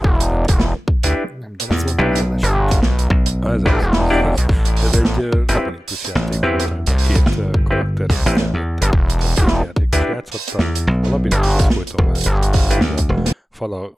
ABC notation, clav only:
X:1
M:4/4
L:1/16
Q:"Swing 16ths" 1/4=108
K:Ephr
V:1 name="Clav"
z6 z [DEGB]2 z4 z [DEGB]2 | z8 z2 [DEGB] z2 [DEGd] z2 | z6 z [CEGB]2 z4 z [CEGB]2 | z6 z [CEGB] z3 [CEGB] z4 |
z6 z [DEGB]2 z6 z | z8 z3 [DEGB] z4 |]